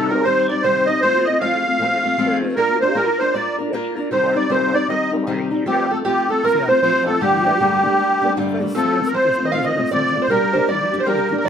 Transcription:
Already playing: C3 D#3 G3 C4 A4
0.09 G3 C4 D#4 A#4
0.24 D#3 G3 C4 D#4 C5
0.48 G3 C4 D#4 D5
0.63 C3 D#3 G3 C4 D#4 C5
0.86 C4 D#4 D#5
0.90 G3
1.01 F3 A3 C4 F4 C5
1.25 A3 F4 D#5
1.29 C4
1.40 F3 A3 C4 F4 F5
1.65 A3 C4 F4
1.79 F3 A3 C4 F4
2.03 A3 C4 F4
2.18 F3 A3 C4 F4
2.42 A3 C4 F4
2.56 A#3 D4 F4 A#4
2.80 D4 F4 A#4 C5
2.95 A#3 D4 F4 A#4
3.19 D4 F4 A#4 C5
3.33 A#3 D4 F4 A#4 D5
3.58 D4 F4 A#4
3.73 A#3 D4 F4 A#4
3.96 D4 F4 A#4
4.11 C3 D#3 G3 C4 D#4 C5
4.35 G3 C4 D#4 D5
4.49 C3 D#3 G3 C4 D#4 C5
4.74 G3 C4 D#4 D5
4.88 D#3 G3 C4 D#4 D#5
5.11 G3 C4 D#4
5.27 C3 D#3 G3 C4 D#4
5.51 G3 C4 D#4
5.66 F3 A3 C4 F4 G4
5.90 A3 C4 F4 A4
6.05 F3 A3 C4 F4 G4
6.29 A3 C4 F4 A4
6.44 F3 A3 C4 F4 A#4
6.67 A3 C4 F4 C5
6.82 F3 A3 C4 F4 C5
7.06 A3 C4 F4 A4
7.21 G2 D3 G3 A3 A#3 D4 G4
7.45 G3 A3 A#3 D4
7.60 G2 D3 G3 A3 A#3 D4
7.83 G3 A3 A#3 D4
7.97 G3 A3 A#3 D4
8.22 G3 A3 A#3 D4
8.36 G2 D3 G3 A3 A#3 D4
8.60 G3 A3 A#3 D4
8.75 F3 A3 C4 F4 A4
8.99 A3 C4 F4
9.07 A#4
9.14 F3 A3 C4 F4 C5
9.38 A3 C4 F4
9.45 D#5
9.52 F3 A3 C4 F4 F5
9.64 D#5
9.76 A3 C4 F4
9.91 F3 A3 C4 F4 D5
10.15 A3 C4 F4
10.22 C5
10.30 G3 A#3 D4 G4 A#4
10.53 A#3 D4 G4 C5
10.68 G3 A#3 D4 G4 D5
10.92 A#3 D4 G4
11.00 C5
11.06 G3 A#3 D4 G4 A#4
11.30 A#3 D4 G4
11.38 A#4
11.45 G3 D5

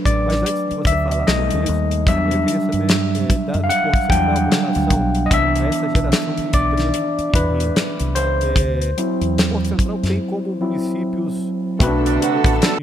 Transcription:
Already playing: F#3 A3 D4 B4
0.05 A1 D5, kick, closed hi-hat
0.30 snare, closed hi-hat
0.46 closed hi-hat
0.71 muted fingered electric bass stroke, closed hi-hat
0.85 D2 E5, kick, closed hi-hat
1.11 closed hi-hat
1.27 B1 G3 A3 D#4 D#5, snare, closed hi-hat
1.50 D#2, closed hi-hat
1.66 D#2, closed hi-hat
1.91 closed hi-hat
2.07 E2 F#3 G3 D4 E5, kick, closed hi-hat
2.31 closed hi-hat
2.48 closed hi-hat
2.72 G2, closed hi-hat
2.89 snare, closed hi-hat
3.15 closed hi-hat
3.30 muted fingered electric bass stroke, kick, closed hi-hat
3.54 F#2, closed hi-hat
3.64 F5
3.69 F#5, closed hi-hat
3.94 kick, closed hi-hat
4.10 E2 F#3 G3 D4 G5, kick, closed hi-hat
4.36 closed hi-hat
4.52 snare, closed hi-hat
4.75 D2, closed hi-hat
4.90 B1, kick, closed hi-hat
5.15 closed hi-hat
5.26 D#5
5.31 C2 E3 B3 D4 E5, kick, closed hi-hat
5.56 closed hi-hat
5.72 closed hi-hat
5.95 B1, kick, closed hi-hat
6.12 snare, closed hi-hat
6.37 muted fingered electric bass stroke, closed hi-hat
6.53 B1 D5, kick, closed hi-hat
6.78 snare, closed hi-hat
6.94 closed hi-hat
7.18 muted fingered electric bass stroke, closed hi-hat
7.34 E2 B4, kick, closed hi-hat
7.60 closed hi-hat
7.76 snare, closed hi-hat
8.00 C2, closed hi-hat
8.15 C#2 C5, closed hi-hat
8.41 closed hi-hat
8.56 D2, kick, closed hi-hat
8.82 closed hi-hat
8.97 F#3 C4 E4, closed hi-hat
9.21 E2, closed hi-hat
9.38 snare, closed hi-hat
9.65 closed hi-hat
9.79 muted fingered electric bass stroke, kick, closed hi-hat
10.03 F#2, snare, closed hi-hat
10.61 F#3 C4 E4
11.79 B1 D3 A3 B3 C4 F#4 A4 B4, kick, closed hi-hat
11.87 D4
12.04 B2 A3 D4, closed hi-hat
12.21 D3 B3 F#4, closed hi-hat
12.44 A1, kick, closed hi-hat
12.61 F#3 D4 A4, snare, closed hi-hat

